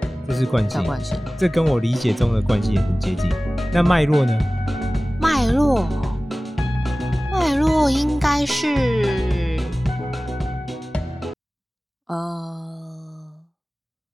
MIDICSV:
0, 0, Header, 1, 5, 480
1, 0, Start_track
1, 0, Tempo, 545951
1, 25, Time_signature, 4, 2, 24, 8
1, 9966, End_track
2, 0, Start_track
2, 0, Title_t, "Steel pan"
2, 0, Program_c, 0, 114
2, 0, Note_on_c, 0, 75, 92
2, 243, Note_off_c, 0, 75, 0
2, 253, Note_on_c, 0, 75, 79
2, 310, Note_off_c, 0, 75, 0
2, 320, Note_on_c, 0, 75, 55
2, 363, Note_off_c, 0, 75, 0
2, 374, Note_on_c, 0, 75, 54
2, 445, Note_off_c, 0, 75, 0
2, 456, Note_on_c, 0, 75, 49
2, 489, Note_off_c, 0, 75, 0
2, 500, Note_on_c, 0, 75, 53
2, 569, Note_off_c, 0, 75, 0
2, 580, Note_on_c, 0, 75, 45
2, 630, Note_off_c, 0, 75, 0
2, 641, Note_on_c, 0, 75, 55
2, 699, Note_off_c, 0, 75, 0
2, 709, Note_on_c, 0, 75, 46
2, 765, Note_off_c, 0, 75, 0
2, 775, Note_on_c, 0, 75, 53
2, 823, Note_off_c, 0, 75, 0
2, 833, Note_on_c, 0, 75, 47
2, 889, Note_off_c, 0, 75, 0
2, 899, Note_on_c, 0, 75, 51
2, 953, Note_off_c, 0, 75, 0
2, 964, Note_on_c, 0, 75, 45
2, 1011, Note_off_c, 0, 75, 0
2, 1021, Note_on_c, 0, 75, 50
2, 1079, Note_off_c, 0, 75, 0
2, 1089, Note_on_c, 0, 75, 46
2, 1146, Note_off_c, 0, 75, 0
2, 1157, Note_on_c, 0, 75, 52
2, 1212, Note_off_c, 0, 75, 0
2, 1222, Note_on_c, 0, 75, 49
2, 1276, Note_off_c, 0, 75, 0
2, 1287, Note_on_c, 0, 75, 58
2, 1342, Note_off_c, 0, 75, 0
2, 1352, Note_on_c, 0, 75, 47
2, 1402, Note_off_c, 0, 75, 0
2, 1413, Note_on_c, 0, 75, 52
2, 1486, Note_off_c, 0, 75, 0
2, 1496, Note_on_c, 0, 75, 57
2, 1566, Note_off_c, 0, 75, 0
2, 2431, Note_on_c, 0, 76, 79
2, 2801, Note_on_c, 0, 75, 84
2, 2804, Note_off_c, 0, 76, 0
2, 2906, Note_off_c, 0, 75, 0
2, 2916, Note_on_c, 0, 73, 85
2, 3148, Note_on_c, 0, 75, 89
2, 3159, Note_off_c, 0, 73, 0
2, 3390, Note_on_c, 0, 76, 99
2, 3395, Note_off_c, 0, 75, 0
2, 3625, Note_on_c, 0, 78, 92
2, 3637, Note_off_c, 0, 76, 0
2, 3689, Note_off_c, 0, 78, 0
2, 3702, Note_on_c, 0, 78, 71
2, 3756, Note_off_c, 0, 78, 0
2, 3766, Note_on_c, 0, 78, 73
2, 3811, Note_off_c, 0, 78, 0
2, 3822, Note_on_c, 0, 78, 59
2, 3884, Note_off_c, 0, 78, 0
2, 3908, Note_on_c, 0, 78, 63
2, 3948, Note_off_c, 0, 78, 0
2, 3958, Note_on_c, 0, 78, 61
2, 4016, Note_off_c, 0, 78, 0
2, 4027, Note_on_c, 0, 78, 71
2, 4084, Note_off_c, 0, 78, 0
2, 4100, Note_on_c, 0, 78, 62
2, 4155, Note_off_c, 0, 78, 0
2, 4170, Note_on_c, 0, 78, 68
2, 4222, Note_off_c, 0, 78, 0
2, 4232, Note_on_c, 0, 78, 72
2, 4286, Note_off_c, 0, 78, 0
2, 5789, Note_on_c, 0, 80, 103
2, 5851, Note_off_c, 0, 80, 0
2, 5864, Note_on_c, 0, 80, 77
2, 5922, Note_off_c, 0, 80, 0
2, 5937, Note_on_c, 0, 80, 80
2, 5989, Note_off_c, 0, 80, 0
2, 6005, Note_on_c, 0, 80, 68
2, 6056, Note_off_c, 0, 80, 0
2, 6069, Note_on_c, 0, 80, 77
2, 6102, Note_off_c, 0, 80, 0
2, 6112, Note_on_c, 0, 80, 62
2, 6162, Note_off_c, 0, 80, 0
2, 6173, Note_on_c, 0, 80, 73
2, 6220, Note_off_c, 0, 80, 0
2, 6230, Note_on_c, 0, 80, 62
2, 6299, Note_off_c, 0, 80, 0
2, 6316, Note_on_c, 0, 80, 72
2, 6369, Note_off_c, 0, 80, 0
2, 6380, Note_on_c, 0, 80, 73
2, 6440, Note_off_c, 0, 80, 0
2, 6753, Note_on_c, 0, 83, 101
2, 7436, Note_off_c, 0, 83, 0
2, 7479, Note_on_c, 0, 83, 102
2, 7543, Note_off_c, 0, 83, 0
2, 7554, Note_on_c, 0, 83, 82
2, 7613, Note_off_c, 0, 83, 0
2, 7625, Note_on_c, 0, 83, 93
2, 7674, Note_off_c, 0, 83, 0
2, 7685, Note_on_c, 0, 83, 81
2, 7742, Note_off_c, 0, 83, 0
2, 7755, Note_on_c, 0, 83, 90
2, 7812, Note_off_c, 0, 83, 0
2, 7824, Note_on_c, 0, 83, 75
2, 7878, Note_off_c, 0, 83, 0
2, 7977, Note_on_c, 0, 80, 93
2, 8648, Note_off_c, 0, 80, 0
2, 8695, Note_on_c, 0, 78, 75
2, 8745, Note_off_c, 0, 78, 0
2, 8755, Note_on_c, 0, 78, 49
2, 8808, Note_off_c, 0, 78, 0
2, 8821, Note_on_c, 0, 78, 59
2, 8872, Note_off_c, 0, 78, 0
2, 8886, Note_on_c, 0, 78, 49
2, 8938, Note_off_c, 0, 78, 0
2, 8959, Note_on_c, 0, 78, 52
2, 9008, Note_off_c, 0, 78, 0
2, 9022, Note_on_c, 0, 78, 43
2, 9063, Note_off_c, 0, 78, 0
2, 9074, Note_on_c, 0, 78, 48
2, 9129, Note_off_c, 0, 78, 0
2, 9138, Note_on_c, 0, 78, 43
2, 9184, Note_off_c, 0, 78, 0
2, 9195, Note_on_c, 0, 78, 56
2, 9257, Note_off_c, 0, 78, 0
2, 9267, Note_on_c, 0, 78, 56
2, 9324, Note_off_c, 0, 78, 0
2, 9966, End_track
3, 0, Start_track
3, 0, Title_t, "Steel pan"
3, 0, Program_c, 1, 114
3, 268, Note_on_c, 1, 59, 69
3, 283, Note_on_c, 1, 63, 61
3, 285, Note_on_c, 1, 66, 75
3, 341, Note_off_c, 1, 59, 0
3, 348, Note_off_c, 1, 63, 0
3, 349, Note_off_c, 1, 66, 0
3, 394, Note_on_c, 1, 59, 71
3, 399, Note_on_c, 1, 63, 59
3, 402, Note_on_c, 1, 69, 76
3, 607, Note_off_c, 1, 59, 0
3, 610, Note_off_c, 1, 63, 0
3, 611, Note_off_c, 1, 69, 0
3, 747, Note_on_c, 1, 59, 61
3, 751, Note_on_c, 1, 66, 70
3, 755, Note_on_c, 1, 63, 58
3, 1110, Note_off_c, 1, 59, 0
3, 1113, Note_off_c, 1, 66, 0
3, 1114, Note_off_c, 1, 63, 0
3, 1350, Note_on_c, 1, 59, 62
3, 1352, Note_on_c, 1, 63, 57
3, 1355, Note_on_c, 1, 66, 69
3, 1566, Note_off_c, 1, 59, 0
3, 1567, Note_off_c, 1, 63, 0
3, 1568, Note_off_c, 1, 66, 0
3, 1710, Note_on_c, 1, 59, 72
3, 1717, Note_on_c, 1, 63, 68
3, 1720, Note_on_c, 1, 66, 82
3, 1949, Note_off_c, 1, 59, 0
3, 1953, Note_off_c, 1, 63, 0
3, 1954, Note_off_c, 1, 66, 0
3, 2183, Note_on_c, 1, 57, 87
3, 2187, Note_on_c, 1, 61, 84
3, 2193, Note_on_c, 1, 66, 95
3, 2260, Note_off_c, 1, 57, 0
3, 2261, Note_off_c, 1, 61, 0
3, 2265, Note_off_c, 1, 66, 0
3, 2311, Note_on_c, 1, 57, 76
3, 2316, Note_on_c, 1, 61, 66
3, 2319, Note_on_c, 1, 66, 80
3, 2527, Note_off_c, 1, 57, 0
3, 2529, Note_off_c, 1, 61, 0
3, 2531, Note_off_c, 1, 66, 0
3, 2670, Note_on_c, 1, 57, 68
3, 2678, Note_on_c, 1, 61, 63
3, 2681, Note_on_c, 1, 66, 77
3, 2886, Note_off_c, 1, 57, 0
3, 2890, Note_off_c, 1, 61, 0
3, 2892, Note_off_c, 1, 66, 0
3, 3033, Note_on_c, 1, 57, 74
3, 3038, Note_on_c, 1, 61, 65
3, 3047, Note_on_c, 1, 66, 84
3, 3174, Note_off_c, 1, 57, 0
3, 3176, Note_off_c, 1, 61, 0
3, 3181, Note_off_c, 1, 66, 0
3, 3266, Note_on_c, 1, 57, 73
3, 3275, Note_on_c, 1, 61, 69
3, 3280, Note_on_c, 1, 66, 81
3, 3484, Note_off_c, 1, 57, 0
3, 3489, Note_off_c, 1, 61, 0
3, 3491, Note_off_c, 1, 66, 0
3, 3621, Note_on_c, 1, 57, 69
3, 3624, Note_on_c, 1, 61, 66
3, 3632, Note_on_c, 1, 66, 78
3, 3914, Note_off_c, 1, 57, 0
3, 3916, Note_off_c, 1, 61, 0
3, 3919, Note_off_c, 1, 66, 0
3, 4104, Note_on_c, 1, 57, 77
3, 4108, Note_on_c, 1, 61, 68
3, 4115, Note_on_c, 1, 66, 83
3, 4180, Note_off_c, 1, 57, 0
3, 4182, Note_off_c, 1, 61, 0
3, 4186, Note_off_c, 1, 66, 0
3, 4213, Note_on_c, 1, 57, 76
3, 4225, Note_on_c, 1, 61, 71
3, 4230, Note_on_c, 1, 66, 81
3, 4437, Note_off_c, 1, 57, 0
3, 4444, Note_off_c, 1, 61, 0
3, 4446, Note_off_c, 1, 66, 0
3, 4585, Note_on_c, 1, 57, 90
3, 4590, Note_on_c, 1, 61, 78
3, 4597, Note_on_c, 1, 66, 96
3, 4804, Note_off_c, 1, 57, 0
3, 4806, Note_off_c, 1, 61, 0
3, 4809, Note_off_c, 1, 66, 0
3, 4946, Note_on_c, 1, 57, 86
3, 4950, Note_on_c, 1, 61, 80
3, 4962, Note_on_c, 1, 66, 93
3, 5090, Note_off_c, 1, 57, 0
3, 5092, Note_off_c, 1, 61, 0
3, 5098, Note_off_c, 1, 66, 0
3, 5182, Note_on_c, 1, 57, 91
3, 5187, Note_on_c, 1, 61, 84
3, 5193, Note_on_c, 1, 66, 91
3, 5402, Note_off_c, 1, 57, 0
3, 5405, Note_off_c, 1, 61, 0
3, 5408, Note_off_c, 1, 66, 0
3, 5540, Note_on_c, 1, 57, 84
3, 5548, Note_on_c, 1, 61, 79
3, 5553, Note_on_c, 1, 66, 96
3, 5784, Note_off_c, 1, 57, 0
3, 5788, Note_off_c, 1, 61, 0
3, 5791, Note_off_c, 1, 66, 0
3, 6025, Note_on_c, 1, 59, 79
3, 6026, Note_on_c, 1, 63, 70
3, 6034, Note_on_c, 1, 66, 85
3, 6101, Note_off_c, 1, 59, 0
3, 6101, Note_off_c, 1, 63, 0
3, 6105, Note_off_c, 1, 66, 0
3, 6145, Note_on_c, 1, 59, 76
3, 6150, Note_on_c, 1, 63, 74
3, 6159, Note_on_c, 1, 66, 85
3, 6364, Note_off_c, 1, 59, 0
3, 6366, Note_off_c, 1, 63, 0
3, 6371, Note_off_c, 1, 66, 0
3, 6494, Note_on_c, 1, 59, 71
3, 6504, Note_on_c, 1, 63, 66
3, 6513, Note_on_c, 1, 66, 80
3, 6718, Note_off_c, 1, 59, 0
3, 6723, Note_off_c, 1, 63, 0
3, 6727, Note_off_c, 1, 66, 0
3, 6860, Note_on_c, 1, 59, 72
3, 6865, Note_on_c, 1, 63, 68
3, 6875, Note_on_c, 1, 66, 86
3, 7007, Note_off_c, 1, 59, 0
3, 7010, Note_off_c, 1, 63, 0
3, 7015, Note_off_c, 1, 66, 0
3, 7092, Note_on_c, 1, 59, 78
3, 7101, Note_on_c, 1, 63, 68
3, 7104, Note_on_c, 1, 66, 80
3, 7317, Note_off_c, 1, 59, 0
3, 7322, Note_off_c, 1, 63, 0
3, 7324, Note_off_c, 1, 66, 0
3, 7455, Note_on_c, 1, 59, 76
3, 7462, Note_on_c, 1, 63, 70
3, 7468, Note_on_c, 1, 68, 83
3, 7751, Note_off_c, 1, 59, 0
3, 7755, Note_off_c, 1, 63, 0
3, 7758, Note_off_c, 1, 68, 0
3, 7949, Note_on_c, 1, 59, 72
3, 7950, Note_on_c, 1, 63, 69
3, 7957, Note_on_c, 1, 66, 79
3, 8023, Note_off_c, 1, 59, 0
3, 8024, Note_off_c, 1, 63, 0
3, 8027, Note_off_c, 1, 66, 0
3, 8071, Note_on_c, 1, 59, 75
3, 8076, Note_on_c, 1, 63, 71
3, 8082, Note_on_c, 1, 68, 86
3, 8287, Note_off_c, 1, 59, 0
3, 8289, Note_off_c, 1, 63, 0
3, 8293, Note_off_c, 1, 68, 0
3, 8433, Note_on_c, 1, 59, 71
3, 8435, Note_on_c, 1, 63, 66
3, 8444, Note_on_c, 1, 66, 77
3, 8648, Note_off_c, 1, 59, 0
3, 8649, Note_off_c, 1, 63, 0
3, 8653, Note_off_c, 1, 66, 0
3, 8780, Note_on_c, 1, 59, 68
3, 8785, Note_on_c, 1, 63, 69
3, 8792, Note_on_c, 1, 68, 82
3, 8928, Note_off_c, 1, 59, 0
3, 8930, Note_off_c, 1, 63, 0
3, 8934, Note_off_c, 1, 68, 0
3, 9032, Note_on_c, 1, 59, 72
3, 9038, Note_on_c, 1, 63, 68
3, 9043, Note_on_c, 1, 66, 78
3, 9248, Note_off_c, 1, 59, 0
3, 9251, Note_off_c, 1, 63, 0
3, 9253, Note_off_c, 1, 66, 0
3, 9388, Note_on_c, 1, 59, 71
3, 9399, Note_on_c, 1, 63, 65
3, 9400, Note_on_c, 1, 66, 76
3, 9629, Note_off_c, 1, 59, 0
3, 9635, Note_off_c, 1, 63, 0
3, 9635, Note_off_c, 1, 66, 0
3, 9876, Note_on_c, 1, 59, 85
3, 9882, Note_on_c, 1, 64, 82
3, 9888, Note_on_c, 1, 68, 102
3, 9947, Note_off_c, 1, 59, 0
3, 9950, Note_off_c, 1, 64, 0
3, 9953, Note_off_c, 1, 68, 0
3, 9966, End_track
4, 0, Start_track
4, 0, Title_t, "Upright bass"
4, 0, Program_c, 2, 32
4, 22, Note_on_c, 2, 39, 103
4, 208, Note_off_c, 2, 39, 0
4, 263, Note_on_c, 2, 51, 78
4, 449, Note_off_c, 2, 51, 0
4, 741, Note_on_c, 2, 32, 76
4, 1481, Note_off_c, 2, 32, 0
4, 1944, Note_on_c, 2, 30, 104
4, 2225, Note_off_c, 2, 30, 0
4, 2305, Note_on_c, 2, 30, 91
4, 2676, Note_off_c, 2, 30, 0
4, 2790, Note_on_c, 2, 30, 79
4, 3527, Note_off_c, 2, 30, 0
4, 3869, Note_on_c, 2, 30, 110
4, 4147, Note_off_c, 2, 30, 0
4, 4230, Note_on_c, 2, 30, 91
4, 4599, Note_off_c, 2, 30, 0
4, 4712, Note_on_c, 2, 30, 92
4, 5448, Note_off_c, 2, 30, 0
4, 5786, Note_on_c, 2, 35, 116
4, 6065, Note_off_c, 2, 35, 0
4, 6153, Note_on_c, 2, 35, 93
4, 6520, Note_off_c, 2, 35, 0
4, 6628, Note_on_c, 2, 35, 81
4, 7366, Note_off_c, 2, 35, 0
4, 7702, Note_on_c, 2, 35, 112
4, 7983, Note_off_c, 2, 35, 0
4, 8068, Note_on_c, 2, 35, 92
4, 8438, Note_off_c, 2, 35, 0
4, 8543, Note_on_c, 2, 35, 87
4, 9284, Note_off_c, 2, 35, 0
4, 9626, Note_on_c, 2, 40, 113
4, 9906, Note_off_c, 2, 40, 0
4, 9966, End_track
5, 0, Start_track
5, 0, Title_t, "Drums"
5, 20, Note_on_c, 9, 56, 80
5, 23, Note_on_c, 9, 36, 99
5, 23, Note_on_c, 9, 42, 50
5, 108, Note_off_c, 9, 56, 0
5, 111, Note_off_c, 9, 36, 0
5, 111, Note_off_c, 9, 42, 0
5, 264, Note_on_c, 9, 37, 76
5, 264, Note_on_c, 9, 42, 72
5, 352, Note_off_c, 9, 37, 0
5, 352, Note_off_c, 9, 42, 0
5, 388, Note_on_c, 9, 42, 53
5, 476, Note_off_c, 9, 42, 0
5, 503, Note_on_c, 9, 36, 75
5, 504, Note_on_c, 9, 42, 54
5, 507, Note_on_c, 9, 56, 69
5, 591, Note_off_c, 9, 36, 0
5, 592, Note_off_c, 9, 42, 0
5, 595, Note_off_c, 9, 56, 0
5, 625, Note_on_c, 9, 37, 71
5, 713, Note_off_c, 9, 37, 0
5, 746, Note_on_c, 9, 42, 70
5, 746, Note_on_c, 9, 56, 64
5, 834, Note_off_c, 9, 42, 0
5, 834, Note_off_c, 9, 56, 0
5, 875, Note_on_c, 9, 42, 53
5, 963, Note_off_c, 9, 42, 0
5, 979, Note_on_c, 9, 56, 72
5, 984, Note_on_c, 9, 42, 51
5, 985, Note_on_c, 9, 36, 91
5, 1067, Note_off_c, 9, 56, 0
5, 1072, Note_off_c, 9, 42, 0
5, 1073, Note_off_c, 9, 36, 0
5, 1109, Note_on_c, 9, 37, 81
5, 1197, Note_off_c, 9, 37, 0
5, 1228, Note_on_c, 9, 42, 69
5, 1316, Note_off_c, 9, 42, 0
5, 1354, Note_on_c, 9, 42, 51
5, 1442, Note_off_c, 9, 42, 0
5, 1460, Note_on_c, 9, 56, 64
5, 1467, Note_on_c, 9, 36, 75
5, 1467, Note_on_c, 9, 37, 82
5, 1467, Note_on_c, 9, 42, 54
5, 1548, Note_off_c, 9, 56, 0
5, 1555, Note_off_c, 9, 36, 0
5, 1555, Note_off_c, 9, 37, 0
5, 1555, Note_off_c, 9, 42, 0
5, 1699, Note_on_c, 9, 56, 68
5, 1709, Note_on_c, 9, 38, 51
5, 1786, Note_off_c, 9, 56, 0
5, 1796, Note_off_c, 9, 38, 0
5, 1830, Note_on_c, 9, 38, 72
5, 1918, Note_off_c, 9, 38, 0
5, 1944, Note_on_c, 9, 42, 59
5, 1946, Note_on_c, 9, 36, 105
5, 2032, Note_off_c, 9, 42, 0
5, 2034, Note_off_c, 9, 36, 0
5, 2189, Note_on_c, 9, 37, 87
5, 2189, Note_on_c, 9, 42, 88
5, 2277, Note_off_c, 9, 37, 0
5, 2277, Note_off_c, 9, 42, 0
5, 2308, Note_on_c, 9, 42, 62
5, 2396, Note_off_c, 9, 42, 0
5, 2427, Note_on_c, 9, 36, 82
5, 2427, Note_on_c, 9, 42, 68
5, 2514, Note_off_c, 9, 36, 0
5, 2515, Note_off_c, 9, 42, 0
5, 2665, Note_on_c, 9, 37, 80
5, 2665, Note_on_c, 9, 42, 86
5, 2753, Note_off_c, 9, 37, 0
5, 2753, Note_off_c, 9, 42, 0
5, 2789, Note_on_c, 9, 42, 66
5, 2877, Note_off_c, 9, 42, 0
5, 2907, Note_on_c, 9, 42, 61
5, 2908, Note_on_c, 9, 36, 115
5, 2995, Note_off_c, 9, 42, 0
5, 2996, Note_off_c, 9, 36, 0
5, 3145, Note_on_c, 9, 37, 79
5, 3145, Note_on_c, 9, 42, 88
5, 3233, Note_off_c, 9, 37, 0
5, 3233, Note_off_c, 9, 42, 0
5, 3272, Note_on_c, 9, 42, 66
5, 3360, Note_off_c, 9, 42, 0
5, 3389, Note_on_c, 9, 36, 86
5, 3392, Note_on_c, 9, 42, 61
5, 3477, Note_off_c, 9, 36, 0
5, 3480, Note_off_c, 9, 42, 0
5, 3635, Note_on_c, 9, 37, 78
5, 3635, Note_on_c, 9, 42, 84
5, 3723, Note_off_c, 9, 37, 0
5, 3723, Note_off_c, 9, 42, 0
5, 3758, Note_on_c, 9, 42, 56
5, 3846, Note_off_c, 9, 42, 0
5, 3870, Note_on_c, 9, 36, 102
5, 3870, Note_on_c, 9, 42, 63
5, 3958, Note_off_c, 9, 36, 0
5, 3958, Note_off_c, 9, 42, 0
5, 4110, Note_on_c, 9, 37, 89
5, 4110, Note_on_c, 9, 42, 75
5, 4198, Note_off_c, 9, 37, 0
5, 4198, Note_off_c, 9, 42, 0
5, 4233, Note_on_c, 9, 42, 60
5, 4321, Note_off_c, 9, 42, 0
5, 4348, Note_on_c, 9, 36, 90
5, 4350, Note_on_c, 9, 42, 59
5, 4436, Note_off_c, 9, 36, 0
5, 4438, Note_off_c, 9, 42, 0
5, 4591, Note_on_c, 9, 37, 79
5, 4591, Note_on_c, 9, 42, 78
5, 4679, Note_off_c, 9, 37, 0
5, 4679, Note_off_c, 9, 42, 0
5, 4715, Note_on_c, 9, 42, 61
5, 4803, Note_off_c, 9, 42, 0
5, 4828, Note_on_c, 9, 36, 106
5, 4828, Note_on_c, 9, 42, 58
5, 4916, Note_off_c, 9, 36, 0
5, 4916, Note_off_c, 9, 42, 0
5, 5065, Note_on_c, 9, 37, 84
5, 5065, Note_on_c, 9, 42, 75
5, 5153, Note_off_c, 9, 37, 0
5, 5153, Note_off_c, 9, 42, 0
5, 5191, Note_on_c, 9, 42, 59
5, 5279, Note_off_c, 9, 42, 0
5, 5303, Note_on_c, 9, 42, 62
5, 5305, Note_on_c, 9, 36, 81
5, 5391, Note_off_c, 9, 42, 0
5, 5393, Note_off_c, 9, 36, 0
5, 5546, Note_on_c, 9, 37, 79
5, 5546, Note_on_c, 9, 42, 82
5, 5634, Note_off_c, 9, 37, 0
5, 5634, Note_off_c, 9, 42, 0
5, 5672, Note_on_c, 9, 42, 59
5, 5760, Note_off_c, 9, 42, 0
5, 5784, Note_on_c, 9, 36, 103
5, 5787, Note_on_c, 9, 42, 63
5, 5872, Note_off_c, 9, 36, 0
5, 5875, Note_off_c, 9, 42, 0
5, 6025, Note_on_c, 9, 37, 86
5, 6025, Note_on_c, 9, 42, 87
5, 6112, Note_off_c, 9, 37, 0
5, 6112, Note_off_c, 9, 42, 0
5, 6154, Note_on_c, 9, 42, 63
5, 6242, Note_off_c, 9, 42, 0
5, 6265, Note_on_c, 9, 36, 84
5, 6267, Note_on_c, 9, 42, 60
5, 6353, Note_off_c, 9, 36, 0
5, 6355, Note_off_c, 9, 42, 0
5, 6509, Note_on_c, 9, 37, 78
5, 6509, Note_on_c, 9, 42, 88
5, 6597, Note_off_c, 9, 37, 0
5, 6597, Note_off_c, 9, 42, 0
5, 6631, Note_on_c, 9, 42, 66
5, 6719, Note_off_c, 9, 42, 0
5, 6744, Note_on_c, 9, 36, 108
5, 6746, Note_on_c, 9, 42, 65
5, 6832, Note_off_c, 9, 36, 0
5, 6834, Note_off_c, 9, 42, 0
5, 6987, Note_on_c, 9, 37, 86
5, 6987, Note_on_c, 9, 42, 86
5, 7075, Note_off_c, 9, 37, 0
5, 7075, Note_off_c, 9, 42, 0
5, 7109, Note_on_c, 9, 42, 65
5, 7197, Note_off_c, 9, 42, 0
5, 7223, Note_on_c, 9, 36, 87
5, 7223, Note_on_c, 9, 42, 65
5, 7311, Note_off_c, 9, 36, 0
5, 7311, Note_off_c, 9, 42, 0
5, 7468, Note_on_c, 9, 37, 78
5, 7468, Note_on_c, 9, 42, 83
5, 7556, Note_off_c, 9, 37, 0
5, 7556, Note_off_c, 9, 42, 0
5, 7590, Note_on_c, 9, 42, 59
5, 7678, Note_off_c, 9, 42, 0
5, 7703, Note_on_c, 9, 42, 61
5, 7704, Note_on_c, 9, 36, 103
5, 7791, Note_off_c, 9, 42, 0
5, 7792, Note_off_c, 9, 36, 0
5, 7942, Note_on_c, 9, 37, 85
5, 7942, Note_on_c, 9, 42, 82
5, 8030, Note_off_c, 9, 37, 0
5, 8030, Note_off_c, 9, 42, 0
5, 8061, Note_on_c, 9, 42, 63
5, 8149, Note_off_c, 9, 42, 0
5, 8180, Note_on_c, 9, 42, 58
5, 8183, Note_on_c, 9, 36, 87
5, 8268, Note_off_c, 9, 42, 0
5, 8271, Note_off_c, 9, 36, 0
5, 8422, Note_on_c, 9, 37, 82
5, 8422, Note_on_c, 9, 42, 80
5, 8510, Note_off_c, 9, 37, 0
5, 8510, Note_off_c, 9, 42, 0
5, 8547, Note_on_c, 9, 42, 63
5, 8635, Note_off_c, 9, 42, 0
5, 8666, Note_on_c, 9, 36, 101
5, 8667, Note_on_c, 9, 42, 62
5, 8754, Note_off_c, 9, 36, 0
5, 8755, Note_off_c, 9, 42, 0
5, 8908, Note_on_c, 9, 37, 89
5, 8908, Note_on_c, 9, 42, 76
5, 8995, Note_off_c, 9, 37, 0
5, 8995, Note_off_c, 9, 42, 0
5, 9032, Note_on_c, 9, 42, 60
5, 9120, Note_off_c, 9, 42, 0
5, 9146, Note_on_c, 9, 36, 81
5, 9146, Note_on_c, 9, 42, 64
5, 9234, Note_off_c, 9, 36, 0
5, 9234, Note_off_c, 9, 42, 0
5, 9386, Note_on_c, 9, 42, 84
5, 9474, Note_off_c, 9, 42, 0
5, 9510, Note_on_c, 9, 42, 57
5, 9598, Note_off_c, 9, 42, 0
5, 9624, Note_on_c, 9, 42, 60
5, 9624, Note_on_c, 9, 56, 103
5, 9626, Note_on_c, 9, 36, 106
5, 9712, Note_off_c, 9, 42, 0
5, 9712, Note_off_c, 9, 56, 0
5, 9714, Note_off_c, 9, 36, 0
5, 9865, Note_on_c, 9, 37, 84
5, 9865, Note_on_c, 9, 42, 79
5, 9953, Note_off_c, 9, 37, 0
5, 9953, Note_off_c, 9, 42, 0
5, 9966, End_track
0, 0, End_of_file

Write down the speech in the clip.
这是惯叫性，惯性。这跟我理解中的惯性也很接近。嗯那脉络呢？脉络，脉络应该是，呃，